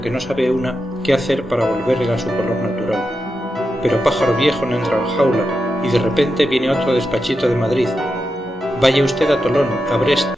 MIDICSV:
0, 0, Header, 1, 2, 480
1, 0, Start_track
1, 0, Key_signature, 2, "minor"
1, 0, Tempo, 701754
1, 1092, Time_signature, 4, 2, 24, 8
1, 1092, Tempo, 666667
1, 2532, Tempo, 629591
1, 5892, Tempo, 616016
1, 7716, End_track
2, 0, Start_track
2, 0, Title_t, "Grand piano"
2, 0, Program_c, 0, 0
2, 0, Control_c, 0, 64, 127
2, 0, Note_on_c, 0, 42, 43
2, 0, Note_on_c, 0, 54, 45
2, 0, Note_on_c, 0, 59, 41
2, 0, Note_on_c, 0, 62, 48
2, 0, Note_on_c, 0, 71, 48
2, 0, Note_on_c, 0, 73, 79
2, 0, Note_on_c, 0, 78, 48
2, 0, Note_on_c, 0, 83, 64
2, 0, Note_on_c, 0, 85, 100
2, 25, Note_off_c, 0, 59, 0
2, 25, Note_on_c, 0, 59, 42
2, 27, Note_off_c, 0, 62, 0
2, 27, Note_on_c, 0, 62, 45
2, 89, Note_off_c, 0, 54, 0
2, 126, Note_off_c, 0, 59, 0
2, 128, Note_off_c, 0, 62, 0
2, 131, Note_off_c, 0, 42, 0
2, 131, Note_on_c, 0, 42, 49
2, 246, Note_off_c, 0, 42, 0
2, 261, Note_on_c, 0, 62, 42
2, 263, Note_on_c, 0, 59, 40
2, 363, Note_off_c, 0, 62, 0
2, 364, Note_off_c, 0, 59, 0
2, 387, Note_on_c, 0, 42, 43
2, 501, Note_on_c, 0, 59, 38
2, 513, Note_on_c, 0, 62, 43
2, 568, Note_off_c, 0, 42, 0
2, 602, Note_off_c, 0, 59, 0
2, 609, Note_off_c, 0, 62, 0
2, 625, Note_on_c, 0, 54, 43
2, 743, Note_on_c, 0, 59, 38
2, 745, Note_on_c, 0, 62, 43
2, 810, Note_off_c, 0, 54, 0
2, 832, Note_off_c, 0, 71, 0
2, 834, Note_off_c, 0, 78, 0
2, 847, Note_off_c, 0, 59, 0
2, 848, Note_off_c, 0, 62, 0
2, 858, Note_off_c, 0, 83, 0
2, 870, Note_on_c, 0, 42, 44
2, 993, Note_on_c, 0, 59, 36
2, 996, Note_on_c, 0, 62, 41
2, 1055, Note_off_c, 0, 42, 0
2, 1091, Note_off_c, 0, 59, 0
2, 1092, Note_off_c, 0, 62, 0
2, 1100, Note_on_c, 0, 76, 116
2, 1105, Control_c, 0, 64, 0
2, 1106, Note_on_c, 0, 71, 98
2, 1110, Note_on_c, 0, 35, 77
2, 1112, Note_off_c, 0, 85, 0
2, 1113, Note_off_c, 0, 73, 0
2, 1221, Note_off_c, 0, 35, 0
2, 1229, Note_on_c, 0, 59, 52
2, 1233, Note_on_c, 0, 62, 56
2, 1250, Control_c, 0, 64, 127
2, 1333, Note_off_c, 0, 59, 0
2, 1336, Note_off_c, 0, 62, 0
2, 1340, Note_on_c, 0, 54, 56
2, 1473, Note_on_c, 0, 59, 51
2, 1477, Note_on_c, 0, 62, 58
2, 1533, Note_off_c, 0, 54, 0
2, 1558, Note_off_c, 0, 71, 0
2, 1575, Note_off_c, 0, 59, 0
2, 1577, Note_off_c, 0, 62, 0
2, 1583, Note_off_c, 0, 76, 0
2, 1587, Note_on_c, 0, 74, 93
2, 1591, Note_on_c, 0, 42, 55
2, 1594, Note_on_c, 0, 66, 71
2, 1698, Note_on_c, 0, 59, 54
2, 1701, Note_on_c, 0, 62, 55
2, 1776, Note_off_c, 0, 42, 0
2, 1805, Note_off_c, 0, 59, 0
2, 1807, Note_off_c, 0, 62, 0
2, 1822, Note_on_c, 0, 54, 54
2, 1936, Note_on_c, 0, 59, 57
2, 1938, Note_on_c, 0, 62, 59
2, 2010, Note_off_c, 0, 54, 0
2, 2034, Note_off_c, 0, 66, 0
2, 2044, Note_off_c, 0, 59, 0
2, 2045, Note_off_c, 0, 62, 0
2, 2052, Note_on_c, 0, 78, 105
2, 2060, Note_off_c, 0, 74, 0
2, 2062, Note_on_c, 0, 35, 65
2, 2062, Note_on_c, 0, 71, 94
2, 2068, Control_c, 0, 64, 0
2, 2160, Note_on_c, 0, 59, 49
2, 2170, Note_on_c, 0, 64, 54
2, 2176, Note_off_c, 0, 35, 0
2, 2176, Control_c, 0, 64, 127
2, 2276, Note_off_c, 0, 59, 0
2, 2281, Note_off_c, 0, 64, 0
2, 2288, Note_on_c, 0, 55, 53
2, 2403, Note_on_c, 0, 59, 51
2, 2407, Note_on_c, 0, 64, 54
2, 2482, Note_off_c, 0, 55, 0
2, 2501, Note_on_c, 0, 76, 101
2, 2507, Note_off_c, 0, 71, 0
2, 2507, Note_on_c, 0, 47, 58
2, 2514, Note_off_c, 0, 59, 0
2, 2516, Note_off_c, 0, 64, 0
2, 2517, Note_on_c, 0, 67, 72
2, 2531, Note_off_c, 0, 78, 0
2, 2641, Note_on_c, 0, 59, 46
2, 2646, Note_on_c, 0, 64, 52
2, 2714, Note_off_c, 0, 47, 0
2, 2750, Note_off_c, 0, 67, 0
2, 2753, Note_on_c, 0, 74, 104
2, 2756, Note_off_c, 0, 59, 0
2, 2759, Note_off_c, 0, 64, 0
2, 2759, Note_off_c, 0, 76, 0
2, 2769, Note_on_c, 0, 55, 55
2, 2770, Note_on_c, 0, 66, 79
2, 2890, Note_on_c, 0, 64, 54
2, 2891, Note_on_c, 0, 59, 49
2, 2964, Note_off_c, 0, 55, 0
2, 2966, Note_on_c, 0, 35, 73
2, 2993, Note_off_c, 0, 64, 0
2, 2995, Note_off_c, 0, 66, 0
2, 2997, Note_on_c, 0, 73, 113
2, 3001, Note_off_c, 0, 59, 0
2, 3004, Note_off_c, 0, 74, 0
2, 3004, Note_on_c, 0, 64, 90
2, 3029, Control_c, 0, 64, 0
2, 3105, Note_off_c, 0, 64, 0
2, 3106, Note_off_c, 0, 35, 0
2, 3106, Note_on_c, 0, 58, 52
2, 3117, Note_on_c, 0, 64, 56
2, 3135, Control_c, 0, 64, 127
2, 3229, Note_off_c, 0, 58, 0
2, 3235, Note_off_c, 0, 64, 0
2, 3241, Note_on_c, 0, 54, 53
2, 3369, Note_on_c, 0, 58, 53
2, 3369, Note_on_c, 0, 71, 89
2, 3370, Note_on_c, 0, 64, 56
2, 3371, Note_off_c, 0, 73, 0
2, 3377, Note_on_c, 0, 62, 69
2, 3445, Note_off_c, 0, 54, 0
2, 3468, Note_on_c, 0, 70, 95
2, 3483, Note_on_c, 0, 42, 54
2, 3484, Note_off_c, 0, 58, 0
2, 3485, Note_off_c, 0, 64, 0
2, 3485, Note_on_c, 0, 61, 66
2, 3492, Note_off_c, 0, 62, 0
2, 3497, Note_off_c, 0, 71, 0
2, 3603, Note_on_c, 0, 58, 52
2, 3605, Note_on_c, 0, 64, 52
2, 3686, Note_off_c, 0, 42, 0
2, 3718, Note_off_c, 0, 61, 0
2, 3720, Note_off_c, 0, 58, 0
2, 3721, Note_off_c, 0, 64, 0
2, 3726, Note_off_c, 0, 70, 0
2, 3732, Note_on_c, 0, 71, 96
2, 3733, Note_on_c, 0, 62, 71
2, 3740, Note_on_c, 0, 54, 55
2, 3848, Note_on_c, 0, 58, 55
2, 3848, Note_on_c, 0, 64, 54
2, 3849, Note_off_c, 0, 62, 0
2, 3855, Note_on_c, 0, 74, 92
2, 3857, Note_off_c, 0, 71, 0
2, 3857, Note_on_c, 0, 66, 74
2, 3933, Note_off_c, 0, 54, 0
2, 3962, Note_off_c, 0, 64, 0
2, 3963, Note_off_c, 0, 58, 0
2, 3971, Note_off_c, 0, 66, 0
2, 3975, Note_on_c, 0, 73, 87
2, 3979, Note_off_c, 0, 74, 0
2, 3989, Note_on_c, 0, 64, 70
2, 3992, Note_on_c, 0, 35, 58
2, 4098, Note_off_c, 0, 64, 0
2, 4104, Note_off_c, 0, 35, 0
2, 4109, Note_on_c, 0, 64, 56
2, 4112, Note_on_c, 0, 58, 47
2, 4214, Note_off_c, 0, 64, 0
2, 4216, Note_off_c, 0, 58, 0
2, 4216, Note_on_c, 0, 42, 56
2, 4356, Note_on_c, 0, 64, 52
2, 4358, Note_on_c, 0, 58, 50
2, 4410, Note_off_c, 0, 42, 0
2, 4456, Note_off_c, 0, 64, 0
2, 4457, Note_off_c, 0, 58, 0
2, 4469, Note_on_c, 0, 54, 55
2, 4590, Note_on_c, 0, 58, 46
2, 4595, Note_on_c, 0, 64, 50
2, 4654, Note_off_c, 0, 54, 0
2, 4692, Note_off_c, 0, 58, 0
2, 4694, Note_off_c, 0, 73, 0
2, 4695, Note_off_c, 0, 64, 0
2, 4700, Note_on_c, 0, 42, 52
2, 4817, Note_on_c, 0, 64, 49
2, 4818, Note_on_c, 0, 58, 44
2, 4891, Note_on_c, 0, 35, 69
2, 4892, Note_off_c, 0, 42, 0
2, 4925, Note_on_c, 0, 76, 119
2, 4926, Note_off_c, 0, 64, 0
2, 4927, Note_off_c, 0, 58, 0
2, 4938, Note_on_c, 0, 71, 95
2, 4954, Control_c, 0, 64, 0
2, 5031, Note_off_c, 0, 35, 0
2, 5055, Note_on_c, 0, 59, 49
2, 5058, Note_on_c, 0, 62, 53
2, 5095, Control_c, 0, 64, 127
2, 5165, Note_off_c, 0, 59, 0
2, 5166, Note_off_c, 0, 62, 0
2, 5168, Note_on_c, 0, 54, 51
2, 5295, Note_on_c, 0, 59, 47
2, 5295, Note_on_c, 0, 62, 52
2, 5363, Note_off_c, 0, 54, 0
2, 5386, Note_off_c, 0, 71, 0
2, 5403, Note_off_c, 0, 59, 0
2, 5403, Note_off_c, 0, 62, 0
2, 5410, Note_off_c, 0, 76, 0
2, 5411, Note_on_c, 0, 74, 83
2, 5416, Note_on_c, 0, 42, 53
2, 5416, Note_on_c, 0, 66, 61
2, 5525, Note_on_c, 0, 59, 49
2, 5525, Note_on_c, 0, 62, 54
2, 5607, Note_off_c, 0, 42, 0
2, 5637, Note_off_c, 0, 59, 0
2, 5637, Note_off_c, 0, 62, 0
2, 5640, Note_on_c, 0, 54, 50
2, 5749, Note_off_c, 0, 66, 0
2, 5770, Note_on_c, 0, 62, 53
2, 5771, Note_on_c, 0, 59, 52
2, 5772, Note_off_c, 0, 74, 0
2, 5772, Note_on_c, 0, 76, 96
2, 5778, Note_on_c, 0, 67, 72
2, 5839, Note_off_c, 0, 54, 0
2, 5869, Note_on_c, 0, 78, 102
2, 5879, Note_off_c, 0, 62, 0
2, 5880, Note_off_c, 0, 59, 0
2, 5880, Note_on_c, 0, 34, 62
2, 5885, Note_on_c, 0, 70, 79
2, 5887, Note_off_c, 0, 67, 0
2, 5892, Note_off_c, 0, 76, 0
2, 5905, Control_c, 0, 64, 0
2, 6005, Note_off_c, 0, 34, 0
2, 6018, Note_on_c, 0, 61, 49
2, 6048, Control_c, 0, 64, 127
2, 6125, Note_off_c, 0, 61, 0
2, 6138, Note_on_c, 0, 54, 52
2, 6260, Note_on_c, 0, 61, 51
2, 6329, Note_off_c, 0, 54, 0
2, 6341, Note_off_c, 0, 70, 0
2, 6363, Note_on_c, 0, 76, 100
2, 6364, Note_off_c, 0, 78, 0
2, 6367, Note_off_c, 0, 61, 0
2, 6373, Note_on_c, 0, 46, 52
2, 6377, Note_on_c, 0, 67, 79
2, 6507, Note_on_c, 0, 61, 48
2, 6566, Note_off_c, 0, 46, 0
2, 6599, Note_off_c, 0, 67, 0
2, 6609, Note_off_c, 0, 61, 0
2, 6609, Note_off_c, 0, 76, 0
2, 6616, Note_on_c, 0, 74, 92
2, 6622, Note_on_c, 0, 54, 52
2, 6625, Note_on_c, 0, 66, 69
2, 6725, Note_on_c, 0, 61, 46
2, 6809, Note_off_c, 0, 54, 0
2, 6818, Note_on_c, 0, 35, 73
2, 6837, Note_off_c, 0, 61, 0
2, 6839, Note_on_c, 0, 73, 102
2, 6842, Note_off_c, 0, 66, 0
2, 6845, Note_on_c, 0, 64, 76
2, 6854, Note_off_c, 0, 74, 0
2, 6867, Control_c, 0, 64, 0
2, 6951, Note_off_c, 0, 35, 0
2, 6971, Control_c, 0, 64, 127
2, 6978, Note_on_c, 0, 59, 46
2, 6983, Note_on_c, 0, 62, 50
2, 7071, Note_off_c, 0, 64, 0
2, 7083, Note_off_c, 0, 59, 0
2, 7084, Note_off_c, 0, 73, 0
2, 7086, Note_off_c, 0, 62, 0
2, 7089, Note_on_c, 0, 74, 94
2, 7096, Note_on_c, 0, 66, 69
2, 7098, Note_on_c, 0, 54, 49
2, 7205, Note_off_c, 0, 66, 0
2, 7210, Note_off_c, 0, 74, 0
2, 7221, Note_on_c, 0, 73, 85
2, 7225, Note_on_c, 0, 59, 47
2, 7226, Note_on_c, 0, 62, 48
2, 7230, Note_on_c, 0, 64, 67
2, 7286, Note_off_c, 0, 54, 0
2, 7326, Note_off_c, 0, 59, 0
2, 7327, Note_off_c, 0, 62, 0
2, 7333, Note_off_c, 0, 64, 0
2, 7336, Note_off_c, 0, 73, 0
2, 7337, Note_on_c, 0, 71, 88
2, 7341, Note_on_c, 0, 42, 48
2, 7350, Note_on_c, 0, 62, 69
2, 7453, Note_off_c, 0, 62, 0
2, 7455, Note_off_c, 0, 71, 0
2, 7467, Note_on_c, 0, 59, 49
2, 7470, Note_on_c, 0, 62, 54
2, 7472, Note_on_c, 0, 74, 85
2, 7479, Note_on_c, 0, 66, 65
2, 7529, Note_off_c, 0, 42, 0
2, 7569, Note_off_c, 0, 59, 0
2, 7571, Note_off_c, 0, 62, 0
2, 7579, Note_off_c, 0, 66, 0
2, 7583, Note_off_c, 0, 74, 0
2, 7583, Note_on_c, 0, 73, 89
2, 7591, Note_on_c, 0, 54, 50
2, 7596, Note_on_c, 0, 64, 70
2, 7716, Note_off_c, 0, 54, 0
2, 7716, Note_off_c, 0, 64, 0
2, 7716, Note_off_c, 0, 73, 0
2, 7716, End_track
0, 0, End_of_file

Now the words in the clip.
que no sabe una qué hacer para volverle a su color natural. Pero pájaro viejo no entra en jaula y de repente viene otro despachito de madrid. Vaya usted a tolón a brest